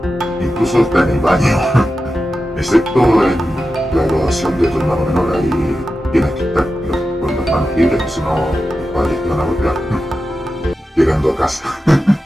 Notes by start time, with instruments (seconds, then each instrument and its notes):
Already playing: kora C4
0.03 kora F3, calabash thump
0.21 kora C5, balafon A5, calabash click
0.48 calabash thump
0.56 kora C4, balafon F5, calabash click
0.74 balafon A5, calabash click
0.91 kora F3, calabash thump, calabash click
1.18 calabash click
1.27 kora C4, balafon G5, calabash click
1.36 calabash thump
1.44 kora C3, balafon F5
1.63 balafon E5, calabash click
1.72 calabash click
1.80 kora C3, calabash thump
1.98 calabash click
2.15 kora F3, calabash thump
2.33 kora C5, calabash click
2.60 calabash thump
2.68 kora C4, calabash click
2.86 balafon A5, calabash click
3.04 kora F3, calabash thump, calabash click
3.22 balafon G5
3.31 calabash click
3.39 kora C4, calabash click
3.48 calabash thump
3.57 kora C3, balafon F5
3.74 balafon E5, calabash click
3.83 calabash click
3.92 kora C3, calabash thump, calabash click
4.09 calabash click
4.28 kora F3, balafon F5, calabash thump
4.45 kora C5, calabash click
4.64 balafon F5
4.72 calabash thump, calabash click
4.80 kora C4, calabash click
4.98 calabash click
5.08 calabash click
5.16 kora F3, calabash thump, calabash click
5.34 balafon G5, calabash click
5.52 kora C4, calabash click
5.61 calabash thump
5.69 kora C3
5.78 calabash click
5.88 calabash click
5.96 calabash click
6.05 kora C3, calabash thump, calabash click
6.22 calabash click
6.32 calabash click
6.39 kora F3, balafon A4, calabash thump
6.58 kora D5, calabash click
6.76 calabash click
6.93 kora F4, balafon C5, calabash thump, calabash click
7.11 calabash click
7.28 kora A#4, balafon D5, calabash click
7.46 kora C3, balafon E5, calabash thump
7.65 kora G4
7.78 balafon E5
7.82 kora F4, balafon D5
7.91 calabash click
8.00 kora C4, balafon C5, calabash thump, calabash click
8.17 kora E4
8.37 balafon G4
8.52 kora F3, balafon A4, calabash thump
8.71 kora D5, calabash click
8.88 calabash click
9.05 kora F4, calabash thump, calabash click
9.14 calabash click
9.23 calabash click
9.41 kora A#4, calabash click
9.58 kora C3, calabash thump
9.76 kora G4, calabash click
9.94 kora F4
10.03 calabash click
10.11 kora C4, calabash thump, calabash click
10.30 kora E4
10.47 calabash click
10.64 kora F3, balafon A4, calabash thump